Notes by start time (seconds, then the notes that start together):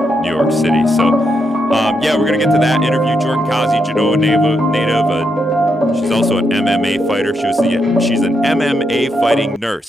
Already playing: D#2 A#2 C#4 C#5 D#5 G#5 C#6
0.10 G#5
0.25 D#5
0.39 D#2 C#5
0.55 A#2
0.69 A#2 G#5
0.84 D#5
0.99 C#4 C#6
1.12 C#5
1.26 G#5
1.40 D#5
1.55 C#6
1.70 C#5
1.86 G#5
2.00 D#5
2.13 G#2 D#5
2.28 C5
2.44 D#3 F5
2.58 D#5
2.72 C4 C6
2.87 C5
3.01 F5
3.19 D#5
3.33 C6
3.48 C5
3.63 F5
3.79 D#5
3.95 G#2 C5
4.13 D#3
4.28 D#3 F5
4.43 D#5
4.59 C4 C6
4.74 C5
4.90 F5
5.05 D#5
5.21 C6
5.37 C5
5.52 F5
5.67 D#5
5.81 A#2 C#5
6.02 G#4
6.12 F3
6.22 C#5
6.41 C#4 G#4
6.61 F5
6.79 G#4
7.00 A#4
7.19 G#4
7.38 F5
7.58 A#2 C#5
7.79 G#4
7.86 F3
7.96 C#5
8.14 C#4 G#4
8.35 F5
8.55 G#4
8.72 A#4
8.92 G#4
9.13 F5
9.31 C#3 C#5
9.51 G#4